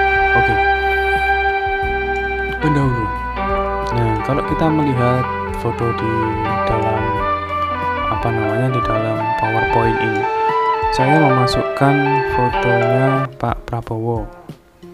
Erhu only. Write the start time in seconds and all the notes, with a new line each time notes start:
Already playing: G5
2.61 B4
3.38 G4
3.55 D5
3.64 B4
3.92 A4
4.19 G4
4.44 B4
4.70 A4
4.95 G4
5.23 B4
5.47 A4
5.73 G4
5.98 B4
6.23 A4
6.46 G4
6.71 A4
6.97 B4
7.20 D5
7.48 D5
7.75 B4
7.97 D5
8.13 A5
8.22 G5
8.44 E5
8.70 D5
8.95 E5
9.20 A5
9.44 G5
9.70 A5
9.96 G5
10.23 A5
10.49 B5
10.73 A5
11.03 G5
11.29 D5
11.53 E5
11.78 G5
12.06 A5
12.32 A5
12.57 G5
12.81 E5
13.07 D5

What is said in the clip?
Oke. Pendahuluan. Nah kalau kita melihat foto di dalam apa namanya di dalam powerpoint ini saya memasukkan fotonya Pak Prabowo.